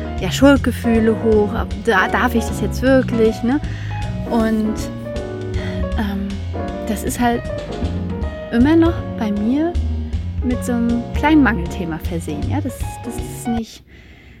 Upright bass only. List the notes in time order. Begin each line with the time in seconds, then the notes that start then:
Already playing: D#2
0.17 C#2
0.56 F2
0.94 G#2
1.32 F#2
1.70 F2
2.09 D#2
2.47 C#2
2.86 B1
3.24 A1
3.63 G#1
4.01 B1
4.26 muted upright bass stroke
4.40 D#2
4.77 A#2
5.16 G#2
5.54 F#2
5.92 D#2
6.30 F2
6.68 D2
7.06 A#1
7.18 G#1
7.31 F1
7.45 G#1
7.82 F2
8.22 D#2
8.60 G#2
8.97 F#2
9.36 F2
9.74 D#2
10.12 F2
10.50 F#2
10.89 B1
11.27 C#2
11.65 D#2
11.90 muted upright bass stroke
12.03 F2
12.42 G2
12.67 muted upright bass stroke
12.80 G#2
13.18 C#3